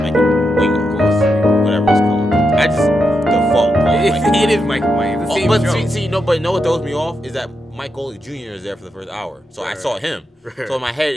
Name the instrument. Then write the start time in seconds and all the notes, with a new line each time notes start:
grand piano
Already playing: D#2 D#5
0.15 G#3 B3 D#4 B4
0.57 G#3 B3 D#4 B4
0.99 G#2 D#5
1.21 C#5
1.43 G#3 B3 D#4 D#5
1.87 G#3 B3 D#4 F#5
2.32 D#2 F5
2.52 D#5
2.77 G#3 A#3 D4 D5
3.01 D#5
3.26 G#3 A#3 D4 F5
3.50 D5
3.75 D#2 D#5
3.86 F5
4.24 G#3 A#3 D4 G#5
4.82 G#3 A#3 D4 F5
5.42 D#2 A#2 D#5
6.54 F#4 A#4 D#5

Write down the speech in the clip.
Mike and Wingo. I Golic guess. and Wingo, yeah. whatever it's called. I just default call it It, Mike and Mike. is Mike and Mike. It's the Oh, same but show. see, see, no, but know what throws me off is that Mike Golic Jr. is there for the first hour, so I Right, saw him. Right. So in my head,